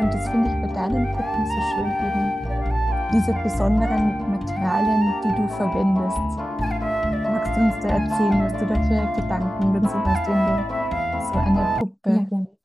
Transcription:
0.02 G1 E5
0.14 F5
0.24 A#3 D4 G4 G5
0.45 D2
0.69 A#3 D4 G4
0.90 G1 F5
1.03 G5
1.13 A#3 D4 G4 A5
1.34 D2
1.50 A#5
1.56 A#3 D4 G4
1.71 A5
1.78 G1
1.82 G5
1.99 D2 A#3 D4 G4
2.22 C#2
2.43 A#1 A#3 D4 G4
2.49 D5
2.60 F5
2.66 A#1
2.70 A5
2.87 A#3 D4 F4 G5
3.09 F2
3.32 A#3 D4 F4 F5
3.53 A#1
3.58 E5
3.68 F5
3.75 A#3 D4 F4 G5
3.98 D2
4.19 A#3 D4 F4
4.41 G1
4.46 F5
4.56 G5
4.63 A#3 D4 G4 A5
4.85 E2
5.01 A#5
5.06 A#3 D4 G4
5.21 A5
5.29 A1 G5
5.50 A3 C#4 E4
5.72 E2
5.95 A3 C#4 E4
6.16 D2
6.37 A3 D4 F4
6.59 A1 G#5 A5
6.65 A5
6.70 F5
6.80 A3 D4 F4 E5
7.03 D2
7.12 D5
7.24 A3 D4 F4 E5
7.45 A1 F5
7.68 A3 D4 F4
7.88 D2 A5
7.97 G#5
8.08 A3 D4 F4 A5
8.31 A1 F5
8.39 E5
8.51 A3 D4 F4 D5
8.73 D2 F5
8.97 A3 D4 F4
9.18 A1
9.40 A3 D4 F4
9.61 A1
9.83 A3 C4 E4
10.05 E2 A5
10.15 F5
10.25 A3 C4 E4 E5
10.48 A1
10.57 D5
10.69 A3 C4 E4 E5
10.90 E2 F5
11.12 A3 C4 E4
11.33 E1 A5
11.43 G#5
11.48 A5
11.54 G#3 B3 E4 A5
11.75 B1 F5

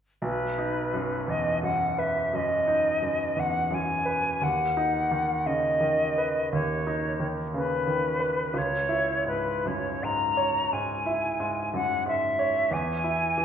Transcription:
0.22 B1 B4
0.58 D#4
0.94 F#2
1.28 E2 D#5
1.62 F#2 F#5
1.98 B4 E5
2.33 F#2 D#5
2.68 D#4
3.02 F#2
3.36 E2 F#5
3.71 F#2 G#5
4.05 B4
4.42 D#2 F#5
4.77 D#4
5.11 D#3
5.46 C#3 D#5
5.81 D#3
6.18 B4
6.53 D#2 C#5
6.87 D#4
7.20 D#3
7.54 C#3 B4
7.87 D#3
8.20 B4
8.54 C#2 C#5
8.89 E4
9.26 G#2 B4
9.65 F#2 C#5
10.03 G#2 A#5
10.37 C#5
10.72 G#2 G#5
11.06 E4
11.40 G#2
11.74 F#2 F#5
12.06 G#2 E5
12.39 C#5
12.71 E2 G#5
13.04 E4
13.38 E3

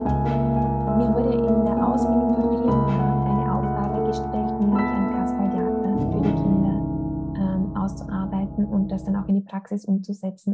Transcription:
0.05 C#2 G#5
0.25 A#3
0.31 E5
0.56 G#5
0.64 A#3
0.87 G#3 E5
1.08 A#3
1.17 A#4
1.47 E5
1.54 A#3
1.77 B3 G#5
1.99 A#3
2.05 E5
2.37 A#4
2.44 A#3
2.68 C#2 B5
2.92 A3
2.99 F#5
3.30 B5
3.38 A3
3.62 G#3 F#5
3.89 A3
3.98 A4
4.33 F#5
4.44 A3
4.72 B3 A5 B5 E6
4.79 B6
5.01 A3
5.13 F#5
5.56 A4
5.66 A3
5.94 C#1
6.01 G#1
6.06 E3
6.12 G#3
6.19 C#4
6.25 D#4

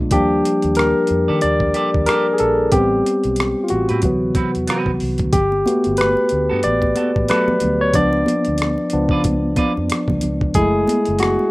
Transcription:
Already playing: A#1 G#3 B3 D4 F4
0.11 D#2 F3 G3 A#3 D4 G4, kick, closed hi-hat
0.45 closed hi-hat
0.62 D#2, closed hi-hat
0.75 A#4, closed hi-hat
0.79 cross-stick
1.07 F2, closed hi-hat
1.28 D#3 G4 A4 D5
1.41 D#2 D5, closed hi-hat
1.60 kick
1.74 G4 A4 D5, closed hi-hat
1.94 D#2, kick
2.06 G4 A4 A#4 D5, cross-stick, closed hi-hat
2.33 G#4
2.38 A#1 A4, closed hi-hat
2.72 A1 G3 B3 C4 G4, kick, closed hi-hat
3.06 closed hi-hat
3.24 B1, closed hi-hat
3.36 closed hi-hat
3.40 cross-stick
3.64 F4
3.68 A1 F#4, closed hi-hat
3.89 A2 C4 G4 B4, closed hi-hat
4.02 D2 C3 E3 F#3 B3, kick, closed hi-hat
4.35 C4 F#4 B4, kick, closed hi-hat
4.55 E2, closed hi-hat
4.67 C4 F#4 B4, cross-stick, closed hi-hat
4.86 C2, kick
5.00 C2, open hi-hat
5.18 D2, kick, closed hi-hat
5.33 G1 G4, kick, closed hi-hat, muted conga, low conga
5.52 muted conga
5.66 A3 B3 F#4, closed hi-hat, high conga
5.84 G1, closed hi-hat
5.97 B4, closed hi-hat, muted conga, high conga
6.01 cross-stick
6.17 muted conga
6.29 D2, closed hi-hat
6.49 G2 B3 F#4 A4
6.63 A1 D5, closed hi-hat, high conga
6.82 kick, muted conga
6.96 B3 F#4 A4, closed hi-hat, high conga
7.16 A1, kick, high conga
7.28 F#3 A3 B3 F#4 A4 B4, cross-stick, closed hi-hat
7.48 muted conga, high conga, low conga
7.60 D2, closed hi-hat, low conga
7.81 C#5
7.94 C#2 F3 B3 D4 D5, kick, closed hi-hat, low conga
8.13 muted conga
8.26 closed hi-hat, high conga
8.45 D2, closed hi-hat
8.58 closed hi-hat, high conga
8.62 cross-stick
8.78 muted conga
8.90 F3 B3 D4, closed hi-hat
8.94 C#2
9.09 C#3 F4 B4 D5, kick
9.24 C#2, kick, closed hi-hat, muted conga, high conga
9.56 F4 B4 D5, kick, closed hi-hat, high conga
9.77 F2, high conga
9.90 cross-stick, closed hi-hat
10.08 C#2, kick, muted conga, high conga, low conga
10.21 C#2, closed hi-hat, low conga
10.41 kick
10.54 F#1 G#3 A3 E4 G#4, kick, closed hi-hat, low conga
10.87 closed hi-hat, high conga
11.05 F#1, closed hi-hat
11.19 F#4, closed hi-hat, high conga
11.23 cross-stick
11.39 muted conga

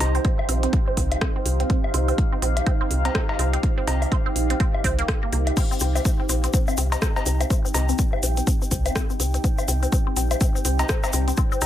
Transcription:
Already playing: D#4 G4 C5 F5
0.00 C2, open hi-hat, cowbell
0.15 C4, open hi-hat
0.25 C4, kick, closed hi-hat
0.39 low woodblock
0.49 A#1 C4, open hi-hat
0.63 C4, closed hi-hat
0.73 kick, closed hi-hat
0.88 C4
0.97 C2 C4, kick, open hi-hat
1.12 closed hi-hat, low woodblock
1.21 C4, kick, cross-stick, closed hi-hat
1.36 C4
1.46 C2, open hi-hat
1.60 C4, closed hi-hat
1.70 C4, kick, closed hi-hat
1.84 low woodblock
1.94 C2 C4, open hi-hat
2.08 C4, open hi-hat
2.18 kick, closed hi-hat
2.33 C4
2.42 A#1 C4, open hi-hat
2.57 closed hi-hat, low woodblock
2.66 C4, kick, closed hi-hat
2.81 C4
2.91 C2, open hi-hat
3.05 C4, closed hi-hat, cowbell
3.15 C4, kick, cross-stick, closed hi-hat
3.29 cowbell, low woodblock
3.39 C2 C4, open hi-hat
3.53 C4, closed hi-hat
3.63 kick, closed hi-hat
3.78 C4
3.87 C2 C4, open hi-hat, cowbell
4.02 open hi-hat, low woodblock
4.12 C4, kick, closed hi-hat
4.26 C4
4.36 A#1, open hi-hat
4.50 C4, closed hi-hat
4.60 C4, kick, closed hi-hat
4.74 low woodblock
4.84 C2 C4, kick, open hi-hat
4.99 A#3, closed hi-hat
5.08 kick, cross-stick, open hi-hat
5.23 A#3
5.33 C2 A#3, open hi-hat
5.47 closed hi-hat, low woodblock
5.57 C4, kick, closed hi-hat, crash, shaker
5.71 C4, shaker
5.80 C2 C4, open hi-hat, shaker
5.95 C4, open hi-hat, low woodblock, shaker
6.02 C4 G5, kick, closed hi-hat, shaker
6.20 C4
6.29 A#1 C4, open hi-hat, shaker
6.44 C4, closed hi-hat, shaker
6.54 C4, kick, closed hi-hat, shaker
6.68 C4, low woodblock, shaker
6.77 C2 C4, open hi-hat, shaker
6.92 C4, closed hi-hat, cowbell, shaker
7.02 C4, kick, cross-stick, closed hi-hat, shaker
7.16 C4, cowbell, shaker
7.26 C2 C4, open hi-hat, shaker
7.41 C4, closed hi-hat, low woodblock, shaker
7.50 C4, kick, closed hi-hat, shaker
7.65 C4, shaker
7.74 C2 C4, open hi-hat, cowbell, shaker
7.89 C4, open hi-hat, shaker
7.98 C4, kick, closed hi-hat, shaker
8.13 C4, low woodblock
8.23 A#1 C4, open hi-hat, shaker
8.37 C4, closed hi-hat, shaker
8.47 C4, kick, closed hi-hat, shaker
8.62 C4, shaker
8.71 C2 C4, kick, open hi-hat, shaker
8.86 C4, closed hi-hat, low woodblock, shaker
8.96 C4, kick, cross-stick, closed hi-hat, shaker
9.10 C4, shaker
9.20 C2 C4, open hi-hat, shaker
9.34 C4, closed hi-hat, shaker
9.44 C4, kick, closed hi-hat, shaker
9.58 C4, low woodblock, shaker
9.68 C2 C4, open hi-hat, shaker
9.75 D5
9.83 C4, open hi-hat, shaker
9.92 C4, kick, closed hi-hat, shaker
10.07 C4
10.17 A#1 C4, open hi-hat, shaker
10.31 C4, closed hi-hat, low woodblock, shaker
10.41 C4, kick, closed hi-hat, shaker
10.55 C4, shaker
10.65 C2 C4, open hi-hat, shaker
10.79 C4, closed hi-hat, cowbell, shaker
10.89 C4, kick, cross-stick, closed hi-hat, shaker
11.03 C4, cowbell, low woodblock, shaker
11.13 C2 C4, open hi-hat, shaker
11.28 C4, closed hi-hat, shaker
11.37 C4, kick, closed hi-hat, shaker
11.52 C4, shaker
11.62 C2 C4, open hi-hat, cowbell, shaker

